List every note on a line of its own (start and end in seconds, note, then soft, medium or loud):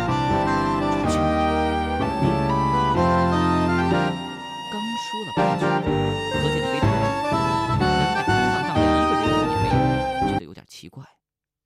0.07 0.28 C2 soft
0.07 0.28 C3 soft
0.07 0.27 E3 soft
0.07 0.28 G3 soft
0.07 0.28 C4 medium
0.07 0.28 C4 soft
0.07 0.42 D4 medium
0.07 0.27 E4 medium
0.07 0.28 G4 medium
0.07 0.28 G4 soft
0.07 0.42 D5 medium
0.07 1.06 A5 medium
0.28 0.99 G1 medium
0.28 0.99 G2 medium
0.28 0.98 E3 medium
0.28 0.99 G3 medium
0.28 1.00 C4 medium
0.28 1.00 E4 medium
0.28 1.00 G4 medium
0.33 1.01 G4 medium
0.46 0.78 C4 medium
0.46 0.78 C5 medium
0.80 1.02 D4 medium
0.80 1.03 D5 medium
1.02 1.94 D#2 medium
1.02 1.95 D#3 medium
1.02 1.94 G3 medium
1.02 1.95 A#3 medium
1.02 1.95 D#4 medium
1.02 1.72 D#4 medium
1.02 1.95 G4 medium
1.02 2.03 G5 medium
1.06 1.96 G4 medium
1.06 1.73 D#5 medium
1.50 1.88 A#4 medium
1.87 2.12 B4 medium
1.99 2.20 C#2 medium
1.99 2.19 C#3 medium
1.99 2.20 C#3 medium
1.99 2.20 G3 soft
1.99 2.20 A3 medium
1.99 2.20 A3 soft
1.99 2.20 C#4 soft
1.99 2.20 E4 soft
1.99 2.20 G4 medium
1.99 2.51 A5 medium
2.10 2.59 C#5 medium
2.22 2.92 C#2 medium
2.22 2.92 C#3 medium
2.22 2.91 G3 medium
2.22 2.92 A3 medium
2.22 2.92 C#4 medium
2.22 2.92 E4 medium
2.22 2.92 G4 medium
2.50 2.96 B5 medium
2.73 2.95 B3 medium
2.73 2.94 B4 medium
2.94 3.87 F2 medium
2.94 3.86 C3 medium
2.94 3.87 F3 medium
2.94 3.87 A3 medium
2.94 3.87 C4 medium
2.94 3.30 C4 medium
2.94 3.87 F4 loud
2.94 3.88 F4 medium
2.94 3.33 C5 medium
2.94 3.93 A5 medium
3.32 3.67 D#4 medium
3.32 3.65 D#5 medium
3.68 3.80 F4 medium
3.68 3.79 F5 medium
3.78 3.92 G4 medium
3.78 3.90 G5 medium
3.91 4.06 D3 medium
3.91 4.07 F3 medium
3.91 4.07 G3 medium
3.91 4.07 A#3 medium
3.91 4.06 D4 medium
3.91 4.08 F4 medium
3.91 4.08 G4 medium
3.91 4.08 A#4 medium
3.91 4.03 D5 medium
3.91 4.39 A#5 medium
4.40 5.38 A#5 medium
5.36 5.52 D3 medium
5.36 5.53 F3 medium
5.36 5.53 G3 medium
5.36 5.52 A#3 medium
5.36 5.53 D4 medium
5.36 5.53 F4 medium
5.36 5.53 G4 medium
5.36 5.53 A#4 medium
5.36 5.48 D5 medium
5.36 5.64 A5 medium
5.61 5.77 D3 medium
5.61 5.77 F3 medium
5.61 5.77 G3 medium
5.61 5.78 A#3 medium
5.61 5.78 D4 medium
5.61 5.77 F4 medium
5.61 5.77 G4 medium
5.61 5.77 A#4 medium
5.61 5.73 D5 medium
5.61 5.84 G5 medium
5.84 6.06 G1 medium
5.84 6.06 G2 medium
5.84 6.06 D3 medium
5.84 6.06 G3 medium
5.84 6.06 A#3 medium
5.84 6.06 G4 medium
5.84 6.10 A#4 medium
5.84 6.83 A#5 loud
6.08 6.30 A4 medium
6.31 6.54 D2 medium
6.31 6.54 D3 medium
6.31 6.54 G3 soft
6.31 6.55 A#3 soft
6.31 6.54 G4 medium
6.31 6.44 C5 medium
6.43 6.81 A#4 medium
6.62 6.83 C4 medium
6.62 6.86 C5 medium
6.79 7.03 A1 medium
6.79 7.03 A2 medium
6.79 7.03 C#3 medium
6.79 7.03 G3 medium
6.79 7.03 A3 medium
6.79 7.03 E4 medium
6.79 7.17 C#5 medium
6.79 7.78 A5 medium
6.86 6.91 C#4 medium
6.86 6.92 C#5 medium
6.92 6.98 B4 medium
7.01 7.20 C#4 medium
7.01 7.21 C#5 medium
7.23 7.32 D4 medium
7.23 7.33 D5 medium
7.31 7.52 E1 medium
7.31 7.52 E2 medium
7.31 7.51 C#3 soft
7.31 7.52 G3 soft
7.31 7.52 A3 soft
7.31 7.65 E4 medium
7.31 7.52 E4 medium
7.31 7.68 E5 medium
7.62 7.68 B1 soft
7.68 7.74 C2 medium
7.68 7.73 E4 medium
7.68 7.75 E5 medium
7.74 7.79 C#2 medium
7.79 8.00 D2 medium
7.79 8.00 D3 medium
7.79 8.00 F#3 medium
7.79 8.00 A3 medium
7.79 8.00 F#4 medium
7.79 8.13 F#4 medium
7.79 8.13 F#5 loud
7.79 8.76 A5 loud
8.15 8.21 G4 medium
8.15 8.20 G5 medium
8.27 8.48 A1 medium
8.27 8.47 A2 medium
8.27 8.47 D3 medium
8.27 8.47 F#3 soft
8.27 8.48 A3 soft
8.27 8.48 F#4 medium
8.27 8.61 F#4 medium
8.27 8.61 F#5 loud
8.63 8.68 D4 medium
8.63 8.68 D5 medium
8.75 8.96 D#2 medium
8.75 8.96 D#3 medium
8.75 8.96 G3 medium
8.75 8.96 A#3 medium
8.75 9.44 D#4 medium
8.75 8.96 G4 medium
8.75 9.43 D#5 medium
8.75 9.25 G5 medium
8.98 9.24 G4 medium
9.23 9.44 A#1 medium
9.23 9.44 A#2 medium
9.23 9.44 D#3 medium
9.23 9.44 G3 soft
9.23 9.44 A#3 soft
9.23 9.44 G4 medium
9.23 9.45 A4 medium
9.23 9.45 A#5 medium
9.45 9.68 A#4 medium
9.45 9.72 A5 loud
9.55 9.60 A1 medium
9.61 9.66 A#1 medium
9.67 9.72 B1 medium
9.71 9.92 C2 medium
9.71 9.92 C3 medium
9.71 9.92 D#3 medium
9.71 9.92 G3 medium
9.71 9.92 C4 medium
9.71 9.92 G4 medium
9.71 10.27 C5 loud
9.71 10.39 G5 loud
10.21 10.39 G1 medium
10.21 10.39 G2 medium
10.21 10.39 D#3 medium
10.21 10.39 G3 soft
10.21 10.39 C4 medium
10.21 10.39 G4 medium